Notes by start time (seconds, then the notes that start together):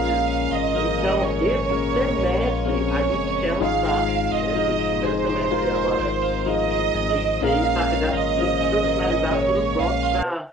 Already playing: A#1 A#2 C#4 F4 G#4 A#4 F5
0.04 G#3
0.27 C#4
0.51 G#1 F4 D#5
0.74 F3 C#4 G#4 A#4
0.99 C#4
1.22 G#3 C#4 G#4 A#4 C#5
1.46 C#4
1.69 A#2 C#4 G#4 A#4
1.93 G#3
2.17 A#1 C#4
2.41 F4
2.65 F3 C4 G#4 A#4 C#5
2.71 C#4
2.89 C#4
3.12 F#1 G#3
3.37 C#4
3.60 G#1 G#2 D#4 F4 G#4 F5
3.84 G#3
4.08 C4
4.32 F1 F4 D#5
4.55 F3 D#4 F4 G#4
4.80 C4
5.03 G#3 D#4 F4 G#4 C5
5.27 C4
5.50 G#2 D#4 F4 A#4
5.75 G#3
5.99 G#1 C4
6.22 F4
6.46 F3 D#4 F4 G#4 D#5
6.70 C4
6.94 G#1 G#3
7.18 C4
7.41 A#1 A#2 C#4 G#4 A#4 F5
7.66 G#3
7.90 C#4
8.13 G#1 F4 D#5
8.36 F3 C#4 G#4 C5
8.61 C#4
8.84 G#3 C#4 G#4 A#4
9.08 C#4
9.31 A#2 C#4 G#4 C#5
9.35 C#5
9.56 G#3
9.79 A#1 C#4 F5
10.03 F4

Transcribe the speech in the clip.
Isso. Então, esse semestre, a gente quer lançar HQ. Esse primeiro semestre agora, mês 6, saca? Já tem tudo finalizado, tudo pronto pra.